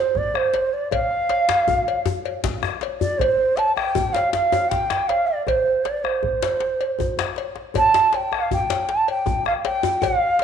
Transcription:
Already playing: bansuri C5
0.15 bansuri D5, bombo low, djembe slap, djembe bass
0.34 bansuri C5, bombo rim, djembe tone
0.54 cowbell, djembe slap
0.73 bansuri D5
0.91 bansuri F5, bombo low, cowbell, djembe bass
1.10 djembe slap
1.29 cowbell, djembe slap
1.48 bombo rim, djembe slap, djembe tone
1.68 bombo low, djembe tone, djembe bass
1.88 cowbell
2.06 djembe slap, djembe bass
2.25 cowbell
2.44 bombo low, djembe slap, djembe bass
2.62 bombo rim, djembe tone
2.81 cowbell, djembe slap
3.00 bansuri D5, djembe bass
3.18 bansuri C5, bombo low, cowbell, djembe bass
3.38 djembe slap
3.57 bansuri A5, cowbell, djembe slap
3.75 bansuri G5, bombo rim, djembe tone
3.95 bombo low, djembe tone, djembe bass
4.13 bansuri F5, cowbell, djembe slap
4.33 bansuri F5, djembe slap
4.52 cowbell, djembe tone
4.69 bansuri G5, bombo low, djembe slap
4.90 bombo rim, djembe slap, djembe tone
5.08 bansuri F5, cowbell, djembe slap
5.27 bansuri D5
5.46 bansuri C5, bombo rim, bombo low, cowbell, djembe bass
5.67 djembe slap
5.83 bansuri D5, cowbell, djembe slap
6.03 bansuri C5, bombo rim, djembe slap, djembe tone
6.23 bombo low, djembe bass
6.42 bombo rim, cowbell, djembe slap
6.60 djembe slap
6.81 cowbell
6.99 bombo low, djembe tone, djembe bass
7.17 bombo rim, djembe slap, djembe bass
7.36 cowbell, djembe slap
7.56 djembe slap
7.74 bansuri A5, bombo low, cowbell, djembe tone, djembe bass
7.94 djembe slap
8.13 bansuri G5, cowbell, djembe slap
8.32 bansuri F5, bombo rim, djembe tone
8.51 bansuri G5, bombo low, djembe tone
8.70 cowbell, djembe slap
8.89 bansuri A5, djembe slap
9.08 bansuri G5, cowbell
9.26 bombo low, djembe slap, djembe tone, djembe bass
9.45 bansuri F5, bombo rim, djembe tone
9.65 bansuri G5, cowbell, djembe slap
9.83 djembe tone
10.02 bansuri F5, bombo low, cowbell, djembe tone, djembe bass
10.39 bansuri F5, djembe slap

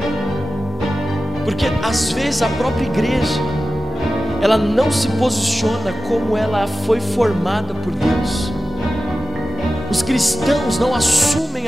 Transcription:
Already playing: trombone section D3 G3, french horn section A#3 A#4
0.00 double bass section G1, analog synth bass G2, cello section G2, violin section D4 A#4, viola section D4
0.28 double bass section G1, analog synth bass G2, cello section G2, viola section D4, violin section A#4 G5
0.55 analog synth bass G2
0.80 double bass section G1, analog synth bass G2, cello section G2, violin section D4 A#4, viola section D4
1.07 double bass section G1, analog synth bass G2, cello section G2, viola section D4, violin section A#4 G5
1.34 double bass section G1, analog synth bass G2, cello section G2, viola section D4, violin section G4 D5
1.61 analog synth bass D#2, double bass section D#2, cello section D#2, trombone section D#3 F#3, french horn section A#3 A#4, violin section D#4 A#4, viola section D#4
1.87 double bass section D#2, analog synth bass D#2, cello section D#2, viola section D#4, violin section A#4 F#5, grand piano A#6
2.14 analog synth bass D#2
2.40 double bass section D#2, analog synth bass D#2, cello section D#2, violin section D#4 A#4, viola section D#4
2.67 double bass section D#2, analog synth bass D#2, cello section D#2, viola section D#4, violin section A#4 F#5
2.95 double bass section D#2, cello section D#2, analog synth bass D#2, viola section D#4, violin section F#4 D#5, grand piano F#6
3.21 cello section D#2, double bass section D#2, analog synth bass D#2, violin section D#4 A#4, viola section D#4
3.47 double bass section D#2, cello section D#2, analog synth bass D#2, viola section D#4, violin section A#4 F#5
3.75 analog synth bass D#2
4.00 double bass section D#2, cello section D#2, analog synth bass D#2, violin section D#4 A#4, viola section D#4
4.28 cello section D#2, double bass section D#2, analog synth bass D#2, viola section D#4, violin section A#4 F#5
4.54 cello section D#2, double bass section D#2, analog synth bass D#2, viola section D#4, violin section F#4 D#5
4.80 double bass section G1, analog synth bass G2, cello section G2, trombone section D3 G3, french horn section A#3 A#4, violin section D4 A#4, viola section D4
5.08 double bass section G1, analog synth bass G2, cello section G2, viola section D4, violin section A#4 G5
5.35 analog synth bass G2
5.60 double bass section G1, cello section G2, analog synth bass G2, violin section D4 A#4, viola section D4
5.87 double bass section G1, analog synth bass G2, cello section G2, viola section D4, violin section A#4 G5, grand piano A#6
6.13 double bass section G1, analog synth bass G2, cello section G2, viola section D4, violin section G4 D5
6.41 double bass section G1, analog synth bass G2, cello section G2, violin section D4 A#4, viola section D4
6.67 double bass section G1, cello section G2, analog synth bass G2, viola section D4, violin section A#4 G5
6.95 analog synth bass G2
7.19 double bass section G1, cello section G2, analog synth bass G2, violin section D4 A#4, viola section D4
7.47 double bass section G1, cello section G2, analog synth bass G2, viola section D4, violin section A#4 G5
7.74 double bass section G1, cello section G2, analog synth bass G2, viola section D4, violin section G4 D5
8.01 double bass section D#2, cello section D#2, analog synth bass D#2, trombone section D#3 F#3, french horn section A#3 A#4, violin section D#4 F#5, viola section D#4, impact
8.26 cello section D#2, analog synth bass D#2, double bass section D#2, viola section D#4, violin section F#4
8.55 analog synth bass D#3
8.80 analog synth bass D#2, cello section D#2, double bass section D#2, violin section D#4, viola section D#4, grand piano F#6
9.07 double bass section D#2, analog synth bass D#2, cello section D#2, viola section D#4, violin section F#4
9.33 double bass section D#2, analog synth bass D#2, cello section D#2, viola section D#4, violin section A#4, grand piano A#6
9.60 double bass section D#2, cello section D#2, analog synth bass D#2, violin section D#4, viola section D#4
9.86 cello section D#2, analog synth bass D#2, double bass section D#2, viola section D#4, violin section F#4
10.15 analog synth bass D#3
10.41 cello section D#2, analog synth bass D#2, double bass section D#2, violin section D#4, viola section D#4
10.67 cello section D#2, double bass section D#2, analog synth bass D#2, viola section D#4, violin section F#4
10.94 analog synth bass D#2, cello section D#2, double bass section D#2, viola section D#4, violin section A#4, grand piano F#6
11.20 double bass section G1, analog synth bass G2, cello section G2, trombone section D3 G3, french horn section A#3 A#4, violin section D4 G5, viola section D4

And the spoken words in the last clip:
Porque às vezes a própria igreja, ela não se posiciona como ela foi formada por Deus. Os cristãos não assumem